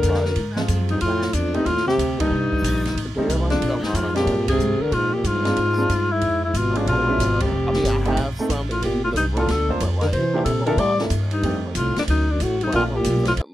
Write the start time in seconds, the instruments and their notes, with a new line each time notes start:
Already playing: trombone D3, alto saxophone A#4
0.03 upright bass F2, hi-hat pedal, ride
0.14 snare
0.25 snare
0.36 upright bass G#2, ride
0.56 grand piano F3 G#3 C4 F4, snare
0.68 upright bass F#2, hi-hat pedal, ride
0.89 trombone G2, alto saxophone D#4, ride
1.01 upright bass F2, trombone A2, alto saxophone F4, ride
1.22 snare
1.33 upright bass E2, trombone F2, alto saxophone D4, hi-hat pedal, ride
1.54 trombone G2, grand piano G3 A3 C4 D#4, alto saxophone D#4, ride
1.66 upright bass D#2, trombone A2, alto saxophone F4, ride
1.77 snare
1.86 trombone C3, alto saxophone G4, snare
1.98 upright bass D2, hi-hat pedal, ride
2.19 trombone G2, grand piano G3 A#3 D4 D#4, alto saxophone D#4, kick, ride
2.30 upright bass C2
2.52 muted upright bass stroke, kick
2.62 upright bass A#1, hi-hat pedal, ride
2.85 snare, ride
2.95 upright bass A1, ride
3.17 grand piano G3 A3 C4 D#4, muted upright bass stroke
3.28 upright bass C2, hi-hat pedal, ride
3.50 trombone F2, grand piano G#3 C4 D4 F4, alto saxophone D4, snare, ride
3.61 upright bass A#1, ride
3.82 trombone G2, alto saxophone D#4, muted upright bass stroke, snare
3.93 upright bass F2, trombone G#2, alto saxophone F4, hi-hat pedal, ride
4.15 trombone A#2, grand piano G#3 C4 D4 F4, alto saxophone G4, snare, ride
4.26 upright bass G2, ride
4.48 trombone C3, alto saxophone G#4, kick, ride
4.58 upright bass G#2, hi-hat pedal
4.79 trombone D3, alto saxophone A#4, muted upright bass stroke
4.91 trombone G#2, upright bass A#2, alto saxophone F4, ride
5.14 trombone A#2, alto saxophone G4
5.24 upright bass G2, trombone G#2, alto saxophone F4, hi-hat pedal, ride
5.45 grand piano G#3 C4 D4 F4, snare, ride
5.56 upright bass G#2, ride
5.77 grand piano G#3 C4 D4 F4
5.89 upright bass G2, hi-hat pedal, ride
6.12 trombone G#2, alto saxophone E4
6.21 upright bass F2, ride
6.45 trombone G#2, alto saxophone E4
6.54 upright bass G#1, trombone B2, alto saxophone F4, hi-hat pedal, ride
6.75 trombone G2, grand piano G#3 C#4 D4 F4, alto saxophone D4, ride
6.87 upright bass A#1, trombone B2, alto saxophone F4, ride
7.08 grand piano G#3 C#4 D4 E4
7.18 upright bass G#1, hi-hat pedal, ride
7.40 trombone C3, alto saxophone G4, kick, ride
7.52 upright bass F1
7.73 snare
7.84 upright bass G1, hi-hat pedal, ride
8.05 grand piano A3 C4 D#4 G4, ride
8.16 upright bass A#1, ride
8.37 grand piano A3 C4 D#4 A4, muted upright bass stroke
8.49 upright bass A1, hi-hat pedal, ride
8.71 trombone A2, alto saxophone F4, ride
8.82 upright bass G1, trombone A#2, alto saxophone G4, ride
9.04 trombone A2, alto saxophone F4
9.14 upright bass C2, trombone G2, alto saxophone D#4, hi-hat pedal, ride
9.36 trombone A2, grand piano A#3 D4 F4 A4, alto saxophone F4, ride
9.47 upright bass D2, trombone D3, alto saxophone A4, snare, ride
9.69 grand piano A#3 D4 F4 C5, kick
9.80 upright bass F2, hi-hat pedal, ride
10.01 trombone D3, alto saxophone A#4, snare, ride
10.13 upright bass C3, trombone E3, alto saxophone C5, ride
10.33 grand piano A#3 D4 E4 G4
10.45 upright bass A#2, trombone C3, alto saxophone A4, hi-hat pedal, ride
10.66 trombone D3, grand piano A#3 D4 E4 A4, alto saxophone A#4, ride
10.77 upright bass A2, trombone G3, alto saxophone D5, ride
10.99 grand piano A#3 D4 E4 A4, snare
11.10 upright bass G2, hi-hat pedal, ride
11.31 trombone G2, alto saxophone D#4, ride
11.43 upright bass F2, grand piano A3 C4 D#4 G4, ride
11.75 upright bass C2, trombone A2, alto saxophone F4, hi-hat pedal, ride
11.96 trombone F2, alto saxophone D4, snare, ride
12.08 upright bass D2, trombone F#2, alto saxophone D#4, ride
12.30 trombone F#2, alto saxophone D4
12.40 upright bass A1, trombone A2, alto saxophone F#4, hi-hat pedal, ride
12.61 trombone G2, alto saxophone D#4, ride
12.72 upright bass A#1, trombone A#2, grand piano A3 A#3 D4 F4, alto saxophone F4, ride
12.95 trombone A#2, alto saxophone G4
13.04 upright bass B1, hi-hat pedal, ride
13.25 trombone A2, alto saxophone F4, snare, ride
13.36 upright bass C2, ride